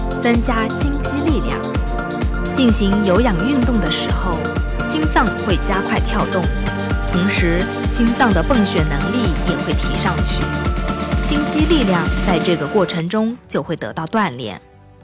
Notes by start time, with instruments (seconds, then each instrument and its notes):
Already playing: analog synth pad F2 F3 C4 A4, clean electric guitar C3 F3 A3 F4, riser
0.11 supersaw synth A3 C4 F4 C5 F5, grand piano F6, open hi-hat
0.23 closed hi-hat, tambourine
0.34 kick, snare, closed hi-hat, tambourine
0.46 supersaw synth A3 C4 F4 C5 F5, grand piano F6, closed hi-hat, tambourine
0.58 open hi-hat
0.70 supersaw synth A3 C4 F4 C5 F5, grand piano F6, closed hi-hat, tambourine
0.81 supersaw synth A3 C4, grand piano F6, kick, snare, closed hi-hat, tambourine
0.93 closed hi-hat, tambourine
1.03 clean electric guitar C3 F3 A3 F4, supersaw synth A3 C4 F4 C5 F5, grand piano F6, open hi-hat
1.17 open hi-hat, tambourine
1.28 supersaw synth A3 C4 F4 C5 D5, grand piano D6, kick, snare, closed hi-hat, tambourine
1.40 tambourine
1.52 supersaw synth A3 C4 F4 C5 D5, grand piano D6, open hi-hat
1.63 closed hi-hat, tambourine
1.74 analog synth pad F2 D4 A#4, clean electric guitar D3 F3 A#3 F4, supersaw synth A#3 D4 F4, grand piano F6, kick, snare, closed hi-hat, tambourine
1.87 closed hi-hat, tambourine
1.98 supersaw synth A#3 D4 F4 D5 F5, grand piano F6, open hi-hat
2.10 closed hi-hat, tambourine
2.22 kick, snare, closed hi-hat, tambourine
2.34 supersaw synth A#3 D4 F4 D5 F5, grand piano F6, closed hi-hat, tambourine
2.45 open hi-hat
2.57 supersaw synth A#3 D4 F4 D5 F5, grand piano F6, closed hi-hat, tambourine
2.69 supersaw synth A#3 D4 F4 D5 F5, grand piano F6, kick, snare, closed hi-hat, tambourine
2.81 closed hi-hat, tambourine
2.91 clean electric guitar D3 F3 A#3 A#4, supersaw synth A#3 D4 F4 D5 F5, grand piano F6, open hi-hat
3.04 open hi-hat, tambourine
3.15 clean electric guitar D3 F3 A#3 F4, supersaw synth A#3 D4 F4 D5 F5, grand piano F6, kick, snare, closed hi-hat, tambourine
3.28 tambourine
3.39 supersaw synth A#3 D4 F4 D5 F5, grand piano F6, open hi-hat
3.51 closed hi-hat, tambourine
3.61 clean electric guitar D3 F3 A#3 F4, supersaw synth A#3 D4 F4, grand piano F6, kick, snare, closed hi-hat, tambourine
3.74 closed hi-hat, tambourine
3.86 supersaw synth A#3 D4 F4 D5 F5, grand piano F6, open hi-hat
3.98 closed hi-hat, tambourine
4.09 kick, snare, closed hi-hat, tambourine
4.21 supersaw synth A#3 D4 F4 D5 F5, grand piano F6, closed hi-hat, tambourine
4.33 open hi-hat
4.45 supersaw synth A#3 D4 F4 D5 F5, grand piano F6, closed hi-hat, tambourine
4.56 supersaw synth A#3 D4 F4 F5, grand piano F6, kick, snare, closed hi-hat, tambourine
4.68 closed hi-hat, tambourine
4.79 clean electric guitar D3 F3 A#3 F4, supersaw synth A#3 D4 F4 D5 F5, grand piano F6, open hi-hat
4.91 open hi-hat, tambourine
5.03 supersaw synth A#3 D4 F4 D5 F5, grand piano F6, kick, snare, closed hi-hat, tambourine
5.15 tambourine
5.26 clean electric guitar G2 D3 F3 A#3 F4, supersaw synth A#3 D4 F4 D5 F5, grand piano F6, open hi-hat
5.38 closed hi-hat, tambourine
5.49 clean electric guitar G2 D3 G3 A#3 G4, analog synth pad G2 G3, supersaw synth A#3 D4 D5, grand piano G6, kick, snare, closed hi-hat, tambourine
5.62 closed hi-hat, tambourine
5.73 supersaw synth A#3 D4 G4 D5 G5, grand piano G6, snare, open hi-hat
5.85 closed hi-hat, tambourine
5.97 kick, snare, closed hi-hat, tambourine
6.09 supersaw synth A#3 D4 G4 D5 G5, grand piano G6, closed hi-hat, tambourine
6.20 snare, open hi-hat
6.32 supersaw synth A#3 D4 G4 D5 G5, grand piano G6, closed hi-hat, tambourine
6.44 supersaw synth A#3 D4 G4 D5 G5, grand piano G6, kick, snare, closed hi-hat, tambourine
6.56 closed hi-hat, tambourine
6.66 clean electric guitar G2 D3 G3 A#3 A#4, supersaw synth A#3 D4 G4 D5 G5, grand piano G6, snare, open hi-hat
6.79 open hi-hat, tambourine
6.90 clean electric guitar G2 D3 G3 A#3 G4, grand piano F6, kick, snare, closed hi-hat, tambourine
7.03 tambourine
7.14 supersaw synth A#3 D4 G4 D5 F5, grand piano F6, snare, open hi-hat
7.26 closed hi-hat, tambourine
7.36 clean electric guitar G2 D3 G3 A#3 G4, supersaw synth A#3 D4 G4 D5 G5, grand piano G6, kick, snare, closed hi-hat, tambourine
7.49 closed hi-hat, tambourine
7.61 supersaw synth A#3 D4 G4 D5 G5, grand piano G6, snare, open hi-hat
7.73 closed hi-hat, tambourine
7.84 kick, snare, closed hi-hat, tambourine
7.96 supersaw synth A#3 D4 G4 D5 G5, grand piano G6, closed hi-hat, tambourine
8.08 snare, open hi-hat
8.20 supersaw synth A#3 D4 G4 D5 G5, grand piano G6, closed hi-hat, tambourine
8.31 supersaw synth D4 D5, grand piano G6, kick, snare, closed hi-hat, tambourine
8.43 closed hi-hat, tambourine
8.54 clean electric guitar G2 D3 G3 A#3 G4, supersaw synth A#3 D4 G4 D5 G5, grand piano G6, snare, open hi-hat
8.67 open hi-hat, tambourine
8.78 supersaw synth A#3 G4 F5, grand piano F6, kick, snare, closed hi-hat, tambourine
8.90 tambourine
9.02 supersaw synth A#3 D4 G4 D5 F5, grand piano F6, snare, open hi-hat
9.13 closed hi-hat, tambourine
9.24 analog synth pad D2 D3 F4 A4, clean electric guitar D3 F3 A3 F4, supersaw synth A3, grand piano F6, kick, snare, closed hi-hat, tambourine
9.37 snare, closed hi-hat, tambourine
9.48 supersaw synth A3 D4 F4 D5 F5, grand piano F6, snare, open hi-hat
9.60 snare, closed hi-hat, tambourine
9.72 kick, snare, closed hi-hat, tambourine
9.84 supersaw synth A3 D4 F4 D5 F5, grand piano F6, snare, closed hi-hat, tambourine
9.95 snare, open hi-hat
10.07 supersaw synth A3 D4 F4 D5 F5, grand piano F6, snare, closed hi-hat, tambourine
10.19 supersaw synth A3 D4 F4 D5 F5, grand piano F6, kick, snare, closed hi-hat, tambourine
10.30 snare, closed hi-hat, tambourine
10.41 clean electric guitar D3 F3 A3 A4, supersaw synth A3 D4 F4 D5 F5, grand piano F6, snare, open hi-hat
10.54 snare, open hi-hat, tambourine
10.65 clean electric guitar D3 F3 A3 F4, supersaw synth A3 D4 D5, grand piano E6, kick, snare, closed hi-hat, tambourine
10.77 snare, tambourine
10.89 supersaw synth A3 D4 F4 D5 E5, grand piano E6, snare, open hi-hat
11.01 snare, closed hi-hat, tambourine
11.11 clean electric guitar D3 F3 A3 F4, supersaw synth A3 D4, grand piano F6, kick, snare, closed hi-hat, tambourine, noise sweep
11.18 snare
11.24 snare, closed hi-hat, tambourine
11.30 snare
11.36 supersaw synth A3 D4 F4 D5 F5, grand piano F6, snare, open hi-hat
11.42 snare
11.48 snare, closed hi-hat, tambourine
11.54 snare
11.59 kick, snare, closed hi-hat, tambourine
11.65 snare
11.71 supersaw synth A3 D4 F4 D5 F5, grand piano F6, snare, closed hi-hat, tambourine
11.77 snare
11.83 snare, open hi-hat
11.89 snare
11.94 supersaw synth A3 D4 F4 D5 F5, grand piano F6, snare, closed hi-hat, tambourine
12.00 snare
12.06 supersaw synth A3 D4 F4 D5 F5, grand piano F6, kick, snare, closed hi-hat, tambourine
12.12 snare
12.18 snare, closed hi-hat, tambourine
12.24 snare
12.29 clean electric guitar D3 F3 A3 F4, supersaw synth A3 D4 F4 D5 F5, grand piano F6, snare, open hi-hat
12.36 snare
12.42 snare, open hi-hat, tambourine
12.47 snare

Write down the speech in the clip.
增加心肌力量。进行有氧运动的时候，心脏会加快跳动。同时，心脏的泵血能力也会提上去，心肌力量在这个过程中就会得到锻炼。